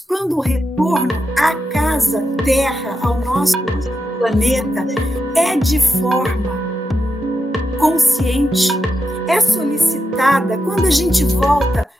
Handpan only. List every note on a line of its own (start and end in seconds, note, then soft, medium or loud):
0.46 0.63 B3 medium
0.78 0.95 F#3 medium
1.28 1.36 B4 medium
1.75 1.92 A3 medium
2.07 2.38 C#4 medium
2.39 2.56 B3 medium
2.57 2.65 B4 medium
3.03 3.21 B3 medium
3.35 3.53 F#3 medium
3.86 3.94 B4 medium
4.32 4.50 G#3 medium
4.65 4.95 C#4 medium
4.97 5.14 B3 medium
5.16 5.23 B4 medium
5.62 5.79 B3 medium
5.94 6.11 F#3 medium
6.45 6.52 B4 loud
6.91 7.08 A3 medium
7.22 7.53 C#4 medium
7.55 7.73 B3 medium
7.73 7.81 B4 medium
8.20 8.37 B3 medium
8.52 8.69 F#3 loud
9.02 9.10 B4 medium
9.48 9.66 A3 medium
9.80 9.97 E4 medium
10.13 10.30 B4 medium
10.31 10.44 F#3 medium
10.78 10.95 B3 medium
11.10 11.27 F#3 medium
11.61 11.69 B4 medium